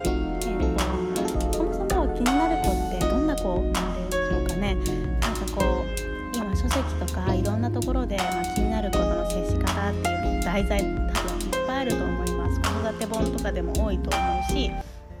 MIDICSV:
0, 0, Header, 1, 6, 480
1, 0, Start_track
1, 0, Tempo, 740741
1, 30, Time_signature, 4, 2, 24, 8
1, 9599, End_track
2, 0, Start_track
2, 0, Title_t, "Grand piano"
2, 0, Program_c, 0, 0
2, 0, Note_on_c, 0, 77, 98
2, 1203, Note_off_c, 0, 77, 0
2, 1473, Note_on_c, 0, 78, 99
2, 1952, Note_on_c, 0, 75, 91
2, 1966, Note_off_c, 0, 78, 0
2, 2645, Note_off_c, 0, 75, 0
2, 2669, Note_on_c, 0, 73, 74
2, 3364, Note_off_c, 0, 73, 0
2, 3629, Note_on_c, 0, 72, 78
2, 5310, Note_on_c, 0, 78, 98
2, 5360, Note_off_c, 0, 72, 0
2, 5786, Note_on_c, 0, 75, 93
2, 5805, Note_off_c, 0, 78, 0
2, 6511, Note_on_c, 0, 77, 88
2, 6530, Note_off_c, 0, 75, 0
2, 7205, Note_off_c, 0, 77, 0
2, 7468, Note_on_c, 0, 72, 77
2, 9153, Note_on_c, 0, 79, 92
2, 9200, Note_off_c, 0, 72, 0
2, 9599, Note_off_c, 0, 79, 0
2, 9599, End_track
3, 0, Start_track
3, 0, Title_t, "Analog synth pad"
3, 0, Program_c, 1, 89
3, 29, Note_on_c, 1, 69, 82
3, 30, Note_on_c, 1, 53, 86
3, 31, Note_on_c, 1, 63, 78
3, 32, Note_on_c, 1, 66, 97
3, 1930, Note_off_c, 1, 69, 0
3, 1931, Note_off_c, 1, 53, 0
3, 1931, Note_off_c, 1, 63, 0
3, 1932, Note_off_c, 1, 66, 0
3, 9599, End_track
4, 0, Start_track
4, 0, Title_t, "FM electric piano"
4, 0, Program_c, 2, 5
4, 0, Control_c, 2, 64, 127
4, 26, Note_on_c, 2, 53, 100
4, 31, Note_on_c, 2, 57, 93
4, 35, Note_on_c, 2, 60, 93
4, 39, Control_c, 2, 64, 0
4, 41, Note_on_c, 2, 63, 94
4, 45, Note_on_c, 2, 66, 113
4, 169, Control_c, 2, 64, 127
4, 303, Note_off_c, 2, 53, 0
4, 305, Note_off_c, 2, 57, 0
4, 307, Note_off_c, 2, 60, 0
4, 310, Note_off_c, 2, 63, 0
4, 312, Note_off_c, 2, 66, 0
4, 386, Note_on_c, 2, 53, 94
4, 391, Note_on_c, 2, 57, 80
4, 396, Note_on_c, 2, 60, 78
4, 400, Note_on_c, 2, 63, 76
4, 405, Note_on_c, 2, 69, 94
4, 663, Note_off_c, 2, 53, 0
4, 665, Note_off_c, 2, 57, 0
4, 668, Note_off_c, 2, 60, 0
4, 670, Note_off_c, 2, 63, 0
4, 672, Note_off_c, 2, 69, 0
4, 748, Note_on_c, 2, 53, 94
4, 753, Note_on_c, 2, 57, 85
4, 757, Note_on_c, 2, 60, 84
4, 758, Note_on_c, 2, 77, 73
4, 762, Note_on_c, 2, 63, 87
4, 766, Note_on_c, 2, 68, 80
4, 800, Note_off_c, 2, 68, 0
4, 809, Note_on_c, 2, 69, 101
4, 866, Note_off_c, 2, 77, 0
4, 877, Note_on_c, 2, 75, 70
4, 985, Note_off_c, 2, 75, 0
4, 996, Note_on_c, 2, 75, 70
4, 1105, Note_off_c, 2, 75, 0
4, 1115, Note_on_c, 2, 77, 74
4, 1224, Note_off_c, 2, 77, 0
4, 1236, Note_on_c, 2, 78, 74
4, 1345, Note_off_c, 2, 78, 0
4, 1355, Note_on_c, 2, 78, 70
4, 1464, Note_off_c, 2, 78, 0
4, 1476, Note_on_c, 2, 77, 69
4, 1481, Note_off_c, 2, 53, 0
4, 1484, Note_off_c, 2, 57, 0
4, 1486, Note_off_c, 2, 60, 0
4, 1488, Note_off_c, 2, 63, 0
4, 1512, Note_off_c, 2, 69, 0
4, 1585, Note_off_c, 2, 77, 0
4, 1594, Note_on_c, 2, 81, 68
4, 1703, Note_on_c, 2, 53, 76
4, 1704, Note_off_c, 2, 81, 0
4, 1708, Note_on_c, 2, 57, 72
4, 1714, Note_on_c, 2, 60, 68
4, 1714, Note_on_c, 2, 81, 65
4, 1718, Note_on_c, 2, 63, 70
4, 1723, Note_on_c, 2, 66, 88
4, 1890, Note_off_c, 2, 53, 0
4, 1892, Note_off_c, 2, 57, 0
4, 1895, Note_off_c, 2, 60, 0
4, 1897, Note_off_c, 2, 63, 0
4, 1900, Note_off_c, 2, 66, 0
4, 1935, Note_off_c, 2, 81, 0
4, 1945, Note_on_c, 2, 53, 93
4, 1948, Note_on_c, 2, 57, 85
4, 1954, Note_on_c, 2, 60, 85
4, 1959, Note_on_c, 2, 63, 85
4, 1960, Control_c, 2, 64, 0
4, 1963, Note_on_c, 2, 65, 81
4, 1999, Note_off_c, 2, 65, 0
4, 2006, Note_on_c, 2, 66, 101
4, 2065, Control_c, 2, 64, 127
4, 2588, Note_off_c, 2, 53, 0
4, 2590, Note_off_c, 2, 57, 0
4, 2593, Note_off_c, 2, 60, 0
4, 2595, Note_off_c, 2, 63, 0
4, 2619, Note_off_c, 2, 66, 0
4, 2785, Note_on_c, 2, 53, 74
4, 2789, Note_on_c, 2, 57, 70
4, 2794, Note_on_c, 2, 48, 68
4, 2800, Note_on_c, 2, 63, 68
4, 2804, Note_on_c, 2, 66, 78
4, 3062, Note_off_c, 2, 53, 0
4, 3064, Note_off_c, 2, 57, 0
4, 3067, Note_off_c, 2, 48, 0
4, 3070, Note_off_c, 2, 63, 0
4, 3072, Note_off_c, 2, 66, 0
4, 3144, Note_on_c, 2, 53, 65
4, 3150, Note_on_c, 2, 57, 60
4, 3155, Note_on_c, 2, 48, 60
4, 3160, Note_on_c, 2, 63, 61
4, 3165, Note_on_c, 2, 66, 75
4, 3626, Note_on_c, 2, 54, 69
4, 3627, Note_off_c, 2, 53, 0
4, 3630, Note_off_c, 2, 57, 0
4, 3630, Note_on_c, 2, 56, 65
4, 3633, Note_off_c, 2, 48, 0
4, 3633, Note_off_c, 2, 63, 0
4, 3635, Note_on_c, 2, 60, 66
4, 3638, Note_off_c, 2, 66, 0
4, 3640, Control_c, 2, 64, 0
4, 3640, Note_on_c, 2, 63, 63
4, 3644, Note_on_c, 2, 68, 75
4, 3762, Control_c, 2, 64, 127
4, 4396, Note_off_c, 2, 54, 0
4, 4398, Note_off_c, 2, 56, 0
4, 4401, Note_off_c, 2, 60, 0
4, 4403, Note_off_c, 2, 63, 0
4, 4405, Note_off_c, 2, 68, 0
4, 4706, Note_on_c, 2, 54, 86
4, 4710, Note_on_c, 2, 56, 82
4, 4714, Note_on_c, 2, 60, 81
4, 4719, Note_on_c, 2, 63, 80
4, 4725, Note_on_c, 2, 65, 100
4, 5349, Note_off_c, 2, 54, 0
4, 5351, Note_off_c, 2, 56, 0
4, 5353, Note_off_c, 2, 60, 0
4, 5355, Note_off_c, 2, 63, 0
4, 5358, Note_off_c, 2, 65, 0
4, 5545, Note_on_c, 2, 54, 67
4, 5549, Note_on_c, 2, 56, 62
4, 5553, Note_on_c, 2, 60, 62
4, 5559, Note_on_c, 2, 63, 63
4, 5564, Note_on_c, 2, 66, 71
4, 5730, Note_off_c, 2, 54, 0
4, 5733, Note_off_c, 2, 56, 0
4, 5735, Note_off_c, 2, 60, 0
4, 5738, Note_off_c, 2, 63, 0
4, 5740, Note_off_c, 2, 66, 0
4, 5785, Note_on_c, 2, 53, 90
4, 5790, Note_on_c, 2, 56, 91
4, 5795, Note_on_c, 2, 60, 86
4, 5800, Control_c, 2, 64, 0
4, 5800, Note_on_c, 2, 63, 83
4, 5804, Note_on_c, 2, 67, 85
4, 5839, Note_off_c, 2, 67, 0
4, 5846, Note_on_c, 2, 68, 109
4, 5922, Control_c, 2, 64, 127
4, 6428, Note_off_c, 2, 53, 0
4, 6431, Note_off_c, 2, 56, 0
4, 6433, Note_off_c, 2, 60, 0
4, 6436, Note_off_c, 2, 63, 0
4, 6459, Note_off_c, 2, 68, 0
4, 6626, Note_on_c, 2, 53, 73
4, 6630, Note_on_c, 2, 56, 70
4, 6635, Note_on_c, 2, 60, 68
4, 6640, Note_on_c, 2, 63, 69
4, 6645, Note_on_c, 2, 68, 84
4, 6903, Note_off_c, 2, 53, 0
4, 6905, Note_off_c, 2, 56, 0
4, 6907, Note_off_c, 2, 60, 0
4, 6910, Note_off_c, 2, 63, 0
4, 6912, Note_off_c, 2, 68, 0
4, 6985, Note_on_c, 2, 53, 67
4, 6990, Note_on_c, 2, 56, 64
4, 6994, Note_on_c, 2, 60, 62
4, 7000, Note_on_c, 2, 63, 60
4, 7004, Note_on_c, 2, 65, 75
4, 7537, Note_off_c, 2, 53, 0
4, 7539, Note_off_c, 2, 56, 0
4, 7541, Note_off_c, 2, 60, 0
4, 7544, Note_off_c, 2, 63, 0
4, 7546, Note_off_c, 2, 65, 0
4, 7704, Note_on_c, 2, 53, 90
4, 7709, Note_on_c, 2, 58, 89
4, 7714, Note_on_c, 2, 60, 88
4, 7720, Control_c, 2, 64, 0
4, 7720, Note_on_c, 2, 61, 88
4, 7724, Note_on_c, 2, 68, 109
4, 7839, Control_c, 2, 64, 127
4, 8348, Note_off_c, 2, 53, 0
4, 8350, Note_off_c, 2, 58, 0
4, 8353, Note_off_c, 2, 60, 0
4, 8356, Note_off_c, 2, 61, 0
4, 8358, Note_off_c, 2, 68, 0
4, 8545, Note_on_c, 2, 53, 85
4, 8550, Note_on_c, 2, 58, 80
4, 8555, Note_on_c, 2, 60, 79
4, 8560, Note_on_c, 2, 61, 76
4, 8565, Note_on_c, 2, 68, 95
4, 9148, Note_off_c, 2, 53, 0
4, 9150, Note_off_c, 2, 58, 0
4, 9153, Note_off_c, 2, 60, 0
4, 9155, Note_off_c, 2, 61, 0
4, 9158, Note_off_c, 2, 68, 0
4, 9159, Control_c, 2, 64, 0
4, 9268, Control_c, 2, 64, 127
4, 9385, Note_on_c, 2, 52, 65
4, 9390, Note_on_c, 2, 55, 60
4, 9394, Note_on_c, 2, 58, 60
4, 9400, Note_on_c, 2, 60, 60
4, 9405, Note_on_c, 2, 67, 73
4, 9571, Note_off_c, 2, 52, 0
4, 9573, Note_off_c, 2, 55, 0
4, 9575, Note_off_c, 2, 58, 0
4, 9578, Note_off_c, 2, 60, 0
4, 9581, Note_off_c, 2, 67, 0
4, 9599, End_track
5, 0, Start_track
5, 0, Title_t, "808-style bass"
5, 0, Program_c, 3, 38
5, 33, Note_on_c, 3, 29, 109
5, 377, Note_off_c, 3, 29, 0
5, 392, Note_on_c, 3, 36, 107
5, 621, Note_off_c, 3, 36, 0
5, 873, Note_on_c, 3, 29, 104
5, 1218, Note_off_c, 3, 29, 0
5, 1235, Note_on_c, 3, 29, 110
5, 1694, Note_off_c, 3, 29, 0
5, 1711, Note_on_c, 3, 29, 102
5, 1941, Note_off_c, 3, 29, 0
5, 1953, Note_on_c, 3, 29, 112
5, 2297, Note_off_c, 3, 29, 0
5, 2311, Note_on_c, 3, 29, 98
5, 2772, Note_off_c, 3, 29, 0
5, 2792, Note_on_c, 3, 29, 97
5, 3022, Note_off_c, 3, 29, 0
5, 3030, Note_on_c, 3, 29, 94
5, 3261, Note_off_c, 3, 29, 0
5, 3270, Note_on_c, 3, 33, 96
5, 3616, Note_off_c, 3, 33, 0
5, 3631, Note_on_c, 3, 32, 100
5, 3976, Note_off_c, 3, 32, 0
5, 4231, Note_on_c, 3, 39, 99
5, 4691, Note_off_c, 3, 39, 0
5, 4713, Note_on_c, 3, 44, 104
5, 5057, Note_off_c, 3, 44, 0
5, 5074, Note_on_c, 3, 32, 101
5, 5303, Note_off_c, 3, 32, 0
5, 5552, Note_on_c, 3, 32, 96
5, 5781, Note_off_c, 3, 32, 0
5, 5791, Note_on_c, 3, 29, 107
5, 6136, Note_off_c, 3, 29, 0
5, 6151, Note_on_c, 3, 41, 97
5, 6611, Note_off_c, 3, 41, 0
5, 6632, Note_on_c, 3, 29, 100
5, 6861, Note_off_c, 3, 29, 0
5, 6870, Note_on_c, 3, 29, 99
5, 7100, Note_off_c, 3, 29, 0
5, 7111, Note_on_c, 3, 29, 101
5, 7456, Note_off_c, 3, 29, 0
5, 7714, Note_on_c, 3, 34, 109
5, 8058, Note_off_c, 3, 34, 0
5, 8072, Note_on_c, 3, 41, 96
5, 8302, Note_off_c, 3, 41, 0
5, 8553, Note_on_c, 3, 34, 95
5, 8897, Note_off_c, 3, 34, 0
5, 8914, Note_on_c, 3, 36, 101
5, 9373, Note_off_c, 3, 36, 0
5, 9392, Note_on_c, 3, 29, 97
5, 9599, Note_off_c, 3, 29, 0
5, 9599, End_track
6, 0, Start_track
6, 0, Title_t, "Drums"
6, 31, Note_on_c, 9, 36, 111
6, 31, Note_on_c, 9, 42, 84
6, 95, Note_off_c, 9, 42, 0
6, 96, Note_off_c, 9, 36, 0
6, 269, Note_on_c, 9, 42, 73
6, 334, Note_off_c, 9, 42, 0
6, 390, Note_on_c, 9, 36, 102
6, 455, Note_off_c, 9, 36, 0
6, 511, Note_on_c, 9, 42, 69
6, 515, Note_on_c, 9, 39, 114
6, 576, Note_off_c, 9, 42, 0
6, 580, Note_off_c, 9, 39, 0
6, 752, Note_on_c, 9, 42, 65
6, 816, Note_off_c, 9, 42, 0
6, 831, Note_on_c, 9, 42, 65
6, 872, Note_on_c, 9, 36, 94
6, 896, Note_off_c, 9, 42, 0
6, 911, Note_on_c, 9, 42, 55
6, 936, Note_off_c, 9, 36, 0
6, 975, Note_off_c, 9, 42, 0
6, 991, Note_on_c, 9, 42, 74
6, 1056, Note_off_c, 9, 42, 0
6, 1229, Note_on_c, 9, 42, 78
6, 1233, Note_on_c, 9, 36, 88
6, 1234, Note_on_c, 9, 37, 94
6, 1294, Note_off_c, 9, 42, 0
6, 1298, Note_off_c, 9, 36, 0
6, 1299, Note_off_c, 9, 37, 0
6, 1467, Note_on_c, 9, 42, 75
6, 1471, Note_on_c, 9, 39, 112
6, 1532, Note_off_c, 9, 42, 0
6, 1536, Note_off_c, 9, 39, 0
6, 1710, Note_on_c, 9, 36, 110
6, 1710, Note_on_c, 9, 46, 76
6, 1775, Note_off_c, 9, 36, 0
6, 1775, Note_off_c, 9, 46, 0
6, 1950, Note_on_c, 9, 42, 75
6, 1951, Note_on_c, 9, 36, 107
6, 2014, Note_off_c, 9, 42, 0
6, 2016, Note_off_c, 9, 36, 0
6, 2188, Note_on_c, 9, 42, 62
6, 2253, Note_off_c, 9, 42, 0
6, 2310, Note_on_c, 9, 36, 90
6, 2374, Note_off_c, 9, 36, 0
6, 2431, Note_on_c, 9, 42, 67
6, 2434, Note_on_c, 9, 39, 115
6, 2495, Note_off_c, 9, 42, 0
6, 2499, Note_off_c, 9, 39, 0
6, 2667, Note_on_c, 9, 42, 69
6, 2732, Note_off_c, 9, 42, 0
6, 2791, Note_on_c, 9, 36, 89
6, 2855, Note_off_c, 9, 36, 0
6, 2910, Note_on_c, 9, 42, 70
6, 2975, Note_off_c, 9, 42, 0
6, 3029, Note_on_c, 9, 36, 90
6, 3093, Note_off_c, 9, 36, 0
6, 3148, Note_on_c, 9, 42, 75
6, 3213, Note_off_c, 9, 42, 0
6, 3268, Note_on_c, 9, 36, 90
6, 3333, Note_off_c, 9, 36, 0
6, 3389, Note_on_c, 9, 42, 64
6, 3391, Note_on_c, 9, 39, 109
6, 3454, Note_off_c, 9, 42, 0
6, 3455, Note_off_c, 9, 39, 0
6, 3470, Note_on_c, 9, 42, 61
6, 3535, Note_off_c, 9, 42, 0
6, 3549, Note_on_c, 9, 42, 60
6, 3613, Note_off_c, 9, 42, 0
6, 3630, Note_on_c, 9, 42, 71
6, 3631, Note_on_c, 9, 36, 113
6, 3695, Note_off_c, 9, 36, 0
6, 3695, Note_off_c, 9, 42, 0
6, 3871, Note_on_c, 9, 42, 76
6, 3936, Note_off_c, 9, 42, 0
6, 4109, Note_on_c, 9, 42, 63
6, 4174, Note_off_c, 9, 42, 0
6, 4229, Note_on_c, 9, 36, 93
6, 4294, Note_off_c, 9, 36, 0
6, 4350, Note_on_c, 9, 42, 72
6, 4353, Note_on_c, 9, 39, 119
6, 4415, Note_off_c, 9, 42, 0
6, 4418, Note_off_c, 9, 39, 0
6, 4589, Note_on_c, 9, 42, 67
6, 4654, Note_off_c, 9, 42, 0
6, 4711, Note_on_c, 9, 36, 90
6, 4775, Note_off_c, 9, 36, 0
6, 4830, Note_on_c, 9, 42, 71
6, 4895, Note_off_c, 9, 42, 0
6, 5068, Note_on_c, 9, 42, 75
6, 5072, Note_on_c, 9, 36, 82
6, 5133, Note_off_c, 9, 42, 0
6, 5137, Note_off_c, 9, 36, 0
6, 5309, Note_on_c, 9, 42, 64
6, 5310, Note_on_c, 9, 39, 110
6, 5374, Note_off_c, 9, 42, 0
6, 5375, Note_off_c, 9, 39, 0
6, 5389, Note_on_c, 9, 42, 63
6, 5454, Note_off_c, 9, 42, 0
6, 5470, Note_on_c, 9, 42, 59
6, 5535, Note_off_c, 9, 42, 0
6, 5548, Note_on_c, 9, 42, 73
6, 5549, Note_on_c, 9, 36, 109
6, 5612, Note_off_c, 9, 42, 0
6, 5614, Note_off_c, 9, 36, 0
6, 5789, Note_on_c, 9, 42, 77
6, 5790, Note_on_c, 9, 36, 101
6, 5853, Note_off_c, 9, 42, 0
6, 5854, Note_off_c, 9, 36, 0
6, 6027, Note_on_c, 9, 42, 65
6, 6092, Note_off_c, 9, 42, 0
6, 6149, Note_on_c, 9, 36, 95
6, 6214, Note_off_c, 9, 36, 0
6, 6269, Note_on_c, 9, 42, 66
6, 6273, Note_on_c, 9, 39, 119
6, 6334, Note_off_c, 9, 42, 0
6, 6337, Note_off_c, 9, 39, 0
6, 6510, Note_on_c, 9, 42, 66
6, 6574, Note_off_c, 9, 42, 0
6, 6631, Note_on_c, 9, 36, 90
6, 6696, Note_off_c, 9, 36, 0
6, 6752, Note_on_c, 9, 42, 67
6, 6816, Note_off_c, 9, 42, 0
6, 6869, Note_on_c, 9, 36, 96
6, 6934, Note_off_c, 9, 36, 0
6, 6991, Note_on_c, 9, 42, 71
6, 7056, Note_off_c, 9, 42, 0
6, 7109, Note_on_c, 9, 36, 91
6, 7174, Note_off_c, 9, 36, 0
6, 7230, Note_on_c, 9, 42, 64
6, 7232, Note_on_c, 9, 39, 110
6, 7295, Note_off_c, 9, 42, 0
6, 7297, Note_off_c, 9, 39, 0
6, 7312, Note_on_c, 9, 42, 66
6, 7377, Note_off_c, 9, 42, 0
6, 7391, Note_on_c, 9, 42, 61
6, 7455, Note_off_c, 9, 42, 0
6, 7471, Note_on_c, 9, 42, 73
6, 7536, Note_off_c, 9, 42, 0
6, 7711, Note_on_c, 9, 36, 100
6, 7712, Note_on_c, 9, 42, 75
6, 7776, Note_off_c, 9, 36, 0
6, 7777, Note_off_c, 9, 42, 0
6, 7951, Note_on_c, 9, 42, 65
6, 8015, Note_off_c, 9, 42, 0
6, 8070, Note_on_c, 9, 36, 88
6, 8135, Note_off_c, 9, 36, 0
6, 8193, Note_on_c, 9, 42, 65
6, 8197, Note_on_c, 9, 39, 109
6, 8258, Note_off_c, 9, 42, 0
6, 8262, Note_off_c, 9, 39, 0
6, 8433, Note_on_c, 9, 42, 57
6, 8498, Note_off_c, 9, 42, 0
6, 8513, Note_on_c, 9, 42, 58
6, 8552, Note_on_c, 9, 36, 91
6, 8578, Note_off_c, 9, 42, 0
6, 8592, Note_on_c, 9, 42, 50
6, 8616, Note_off_c, 9, 36, 0
6, 8657, Note_off_c, 9, 42, 0
6, 8672, Note_on_c, 9, 42, 72
6, 8737, Note_off_c, 9, 42, 0
6, 8909, Note_on_c, 9, 42, 74
6, 8913, Note_on_c, 9, 36, 88
6, 8974, Note_off_c, 9, 42, 0
6, 8978, Note_off_c, 9, 36, 0
6, 9149, Note_on_c, 9, 42, 70
6, 9154, Note_on_c, 9, 39, 113
6, 9214, Note_off_c, 9, 42, 0
6, 9218, Note_off_c, 9, 39, 0
6, 9391, Note_on_c, 9, 36, 100
6, 9391, Note_on_c, 9, 42, 73
6, 9456, Note_off_c, 9, 36, 0
6, 9456, Note_off_c, 9, 42, 0
6, 9599, End_track
0, 0, End_of_file